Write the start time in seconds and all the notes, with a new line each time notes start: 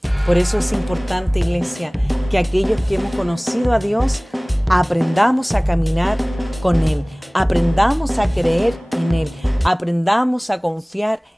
0.04 G1, kick, closed hi-hat, crash
0.40 closed hi-hat
0.60 snare
0.74 snare, closed hi-hat
0.93 snare
1.08 closed hi-hat
1.27 G1
1.41 kick, closed hi-hat
1.61 snare
1.76 closed hi-hat
1.94 G1, kick
2.10 snare, closed hi-hat
2.44 closed hi-hat
2.64 snare
2.77 kick, open hi-hat
2.98 snare
3.12 snare, closed hi-hat
3.47 snare, closed hi-hat
3.65 kick
3.81 closed hi-hat
4.00 G1, snare
4.14 closed hi-hat
4.34 snare
4.49 G1, closed hi-hat
4.67 kick
4.83 closed hi-hat
5.01 snare
5.16 closed hi-hat
5.51 G1, kick, closed hi-hat
5.86 closed hi-hat
6.05 snare
6.19 snare, closed hi-hat
6.39 snare
6.53 closed hi-hat
6.72 G1, snare
6.86 kick, closed hi-hat
7.22 closed hi-hat
7.40 G1, kick
7.56 snare, closed hi-hat
7.90 closed hi-hat
8.09 snare
8.24 kick, open hi-hat
8.44 snare
8.58 snare, closed hi-hat
8.92 snare, closed hi-hat
9.11 kick
9.26 closed hi-hat
9.44 G1, snare
9.59 D2, closed hi-hat